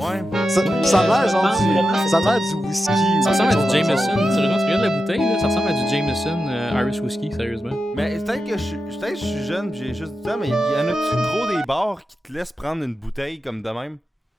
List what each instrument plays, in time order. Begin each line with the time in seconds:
Already playing: steel-string acoustic guitar G#3 D4
0.07 steel-string acoustic guitar G#2
0.32 steel-string acoustic guitar A2 G3, harmonica G#4 A#4 C#5
0.69 steel-string acoustic guitar B3, harmonica E5
0.83 steel-string acoustic guitar C#4
0.92 harmonica E5
0.96 steel-string acoustic guitar A2
1.28 harmonica G5
1.54 harmonica A5
1.59 steel-string acoustic guitar A2 G3
1.93 harmonica D#5 G5 A#5
2.23 steel-string acoustic guitar A2
2.64 steel-string acoustic guitar G4
2.87 steel-string acoustic guitar A2 G3, harmonica D5 F#5 A5
3.26 harmonica D5 E5 G5
3.30 steel-string acoustic guitar C#4
3.51 steel-string acoustic guitar A2, harmonica E5
3.92 harmonica G5
4.15 steel-string acoustic guitar A2 G3, harmonica E5
4.77 steel-string acoustic guitar A2
5.18 steel-string acoustic guitar E4, harmonica G#5
5.41 steel-string acoustic guitar E2 G#3
5.82 steel-string acoustic guitar D4
6.07 steel-string acoustic guitar E2
6.70 steel-string acoustic guitar E2 G#3
7.33 steel-string acoustic guitar E2
7.71 steel-string acoustic guitar G#4
7.97 steel-string acoustic guitar E2 G#3
8.35 steel-string acoustic guitar D4
8.59 steel-string acoustic guitar E2
9.21 steel-string acoustic guitar E2 G#3
9.88 steel-string acoustic guitar E2
10.25 steel-string acoustic guitar G#4
10.47 steel-string acoustic guitar B2 A3
10.52 harmonica D5
10.90 steel-string acoustic guitar D#4, harmonica D#5
11.12 steel-string acoustic guitar B2
11.16 harmonica D#5
11.56 harmonica F#5